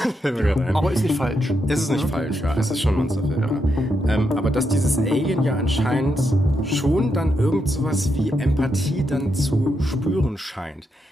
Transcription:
0.42 0.48 D2 medium
0.56 0.65 C3 medium
0.69 0.78 G2 medium
0.82 0.89 D2 medium
0.96 1.02 A2 medium
1.09 1.16 D3 medium
1.23 1.29 D2 medium
1.36 1.45 C3 medium
1.50 1.59 G2 medium
1.63 1.69 D2 medium
1.77 1.83 A2 medium
1.90 1.96 D3 medium
2.03 2.09 D2 medium
2.17 2.26 C3 medium
2.30 2.39 G2 medium
2.44 2.50 D2 medium
2.57 2.63 A2 medium
2.70 2.76 D3 medium
2.84 2.90 D2 medium
2.97 3.06 C3 medium
3.10 3.20 G2 medium
3.24 3.30 D2 medium
3.37 3.43 A2 medium
3.50 3.57 D3 medium
3.64 3.70 D2 medium
3.77 3.87 C3 medium
3.90 4.00 G2 medium
4.04 4.10 D2 medium
4.17 4.24 A2 medium
4.31 4.37 D3 medium
4.44 4.50 D2 medium
4.58 4.67 C3 medium
4.71 4.80 G2 medium
4.84 4.91 D2 medium
4.98 5.04 A2 medium
5.11 5.17 D3 medium
5.25 5.31 D2 medium
5.38 5.47 C3 medium
5.51 5.61 G2 medium
5.65 5.71 D2 medium
5.78 5.84 A2 medium
5.92 5.98 D3 medium
6.05 6.11 D2 medium
6.18 6.28 C3 medium
6.32 6.41 G2 medium
6.45 6.51 D2 medium
6.59 6.65 A2 medium
6.72 6.78 D3 medium
6.85 6.92 D2 medium
6.99 7.08 C3 medium
7.12 7.21 G2 medium
7.26 7.32 D2 medium
7.39 7.45 A2 medium
7.52 7.58 D3 medium
7.65 7.72 D2 medium
7.79 7.88 C3 medium
7.92 8.02 G2 medium
8.05 8.12 D2 medium
8.19 8.25 A2 medium
8.32 8.39 D3 medium
8.46 8.52 D2 medium
8.59 8.68 C3 medium
8.72 8.82 G2 medium
8.86 8.92 D2 medium
8.99 9.05 D2 medium
9.12 9.22 C3 medium
9.26 9.35 G2 medium
9.39 9.46 D2 medium
9.53 9.59 A2 medium
9.66 9.73 D3 medium
9.80 9.86 D2 medium
9.93 10.02 C3 medium
10.06 10.16 G2 medium
10.20 10.26 D2 medium

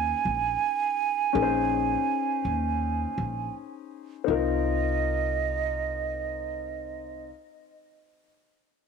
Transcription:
0.00 0.11 D#2 medium
0.00 1.30 C#4 medium
0.00 1.30 D#4 medium
0.00 1.31 G#4 medium
0.00 1.31 C5 medium
0.00 3.55 G#5 loud
0.25 0.55 A#1 medium
1.33 1.94 A#1 loud
1.33 4.22 C#4 medium
1.33 4.23 D#4 medium
1.33 4.23 G#4 medium
1.33 1.44 A#4 medium
1.42 4.27 C5 medium
2.45 3.04 D#2 medium
3.18 3.47 A#1 medium
4.24 7.30 C2 medium
4.24 7.26 C4 medium
4.24 7.28 D#4 medium
4.24 7.30 D#5 medium
4.28 7.30 F4 medium
4.28 7.32 A#4 medium

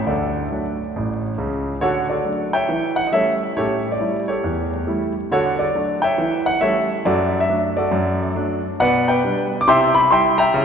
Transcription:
0.06 0.44 D2 medium
0.06 0.44 D3 medium
0.06 1.35 A4 soft
0.06 1.18 D5 medium
0.52 0.75 F#3 soft
0.52 0.76 A3 soft
0.52 0.76 D4 soft
0.96 1.32 A1 medium
0.96 1.33 A2 medium
1.38 1.73 C#2 medium
1.38 1.73 C#3 medium
1.81 2.18 D3 medium
1.81 2.08 F#4 medium
1.81 2.08 A4 medium
1.81 2.05 C#5 medium
2.09 2.51 F#4 soft
2.09 2.51 A4 soft
2.09 2.46 D5 medium
2.25 2.49 F#3 soft
2.25 2.49 A3 soft
2.25 2.50 D4 soft
2.53 2.94 C#5 medium
2.53 2.94 E5 medium
2.53 2.90 G5 medium
2.69 3.06 E3 medium
2.96 3.05 F#5 medium
3.07 3.12 D#5 medium
3.12 3.36 G3 soft
3.12 3.37 A3 soft
3.12 3.37 C#4 soft
3.12 3.54 A4 medium
3.12 3.54 C#5 medium
3.12 3.50 E5 medium
3.56 3.93 A2 medium
3.56 3.82 C#4 soft
3.56 3.90 G4 medium
3.56 3.90 A4 medium
3.56 3.87 C#5 medium
3.92 4.22 D5 medium
4.00 4.24 G3 soft
4.00 4.24 A3 soft
4.00 4.24 E4 soft
4.28 5.12 G4 medium
4.28 5.12 A4 soft
4.28 5.02 C#5 medium
4.44 4.81 E2 medium
4.87 5.11 G3 soft
4.87 5.12 A3 soft
4.87 5.12 E4 soft
5.31 5.68 D3 medium
5.31 5.58 F#4 medium
5.31 5.58 A4 medium
5.31 5.55 C#5 medium
5.59 6.00 F#4 soft
5.59 6.00 A4 medium
5.59 5.96 D5 medium
5.75 5.99 F#3 soft
5.75 5.99 A3 soft
5.75 5.99 D4 soft
6.02 6.44 C#5 medium
6.02 6.44 E5 medium
6.02 6.39 G5 medium
6.18 6.55 E3 medium
6.46 6.59 F#5 medium
6.61 6.85 G3 soft
6.61 6.85 A3 soft
6.61 6.86 C#4 soft
6.61 7.02 A4 medium
6.61 7.03 C#5 medium
6.61 6.98 E5 medium
7.05 7.42 F#2 medium
7.05 7.39 F#4 medium
7.05 7.39 A4 medium
7.05 7.36 D5 medium
7.40 7.71 E5 medium
7.49 7.73 F#3 soft
7.49 7.73 A3 soft
7.49 7.73 D4 soft
7.77 8.61 F#4 medium
7.77 8.61 A4 medium
7.77 8.51 D5 medium
7.91 8.29 F#2 medium
8.36 8.60 F#3 soft
8.36 8.60 A3 soft
8.36 8.60 D4 medium
8.80 9.17 B2 medium
8.80 9.07 B4 medium
8.80 9.07 D5 medium
8.80 9.04 F#5 loud
9.08 9.57 B4 medium
9.08 9.57 D5 medium
9.08 9.52 G5 medium
9.24 9.48 G3 medium
9.24 9.48 D4 soft
9.61 9.68 D6 loud
9.67 10.04 C3 loud
9.67 9.93 E4 medium
9.67 9.94 E5 medium
9.67 9.94 G5 medium
9.67 9.91 C6 loud
9.95 10.08 B5 loud
10.11 10.35 G3 medium
10.11 10.35 E4 medium
10.11 10.37 E5 medium
10.11 10.38 G5 medium
10.11 10.35 C6 loud
10.38 10.64 E5 medium
10.38 10.64 G5 medium
10.38 10.64 A#5 loud
10.54 10.64 C#3 loud
10.54 10.64 E4 medium

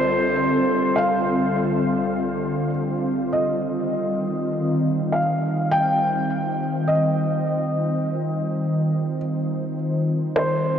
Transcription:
0.00 3.32 C2 medium
0.00 3.32 D3 medium
0.00 10.79 G3 medium
0.00 10.79 C4 medium
0.00 10.79 F4 medium
0.00 3.33 A4 medium
0.00 0.97 C5 medium
0.96 2.69 F5 medium
3.32 10.79 D#3 medium
3.32 5.16 D#5 medium
5.12 5.72 F5 medium
5.35 10.79 C5 medium
5.71 6.91 G5 loud
6.88 9.16 D#5 medium
10.36 10.79 C5 medium

